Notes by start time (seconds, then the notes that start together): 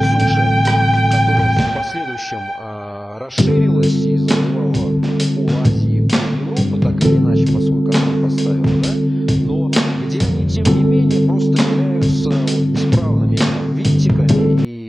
Already playing: A1 D3 G3 C4 F4 A4 G5
0.03 cross-stick
0.20 kick, closed hi-hat
0.65 cross-stick, closed hi-hat
0.94 cross-stick
1.11 closed hi-hat
1.37 kick, cross-stick
1.57 kick, snare
3.38 G1 D3 G3 C4 F4 G4, kick, closed hi-hat
3.48 A4
3.83 closed hi-hat
4.28 snare, clap, closed hi-hat
4.74 kick, closed hi-hat
5.03 snare
5.20 closed hi-hat
5.47 muted fingered electric bass stroke, snare
5.65 A1, kick, closed hi-hat
6.10 snare, closed hi-hat
6.14 clap
6.57 G1, closed hi-hat
6.82 kick
7.01 A1 D3 G3 C4 F4, kick, closed hi-hat
7.05 A4
7.46 kick, closed hi-hat
7.92 snare, clap, closed hi-hat
8.38 closed hi-hat
8.64 kick, snare
8.83 closed hi-hat
9.28 kick, closed hi-hat
9.73 snare, closed hi-hat
9.78 clap
10.20 F1, kick, closed hi-hat
10.65 G1 D3 G3 C4 F4 A4, kick, closed hi-hat
11.11 closed hi-hat
11.56 snare, clap, closed hi-hat
12.02 kick, closed hi-hat
12.31 snare
12.47 closed hi-hat
12.74 muted fingered electric bass stroke, snare
12.92 A1, kick, closed hi-hat
13.37 snare, closed hi-hat
13.42 clap
13.85 G1, closed hi-hat
14.10 kick
14.29 A1 D3 G3 C4 F4 G#4, kick, closed hi-hat
14.39 A4
14.58 snare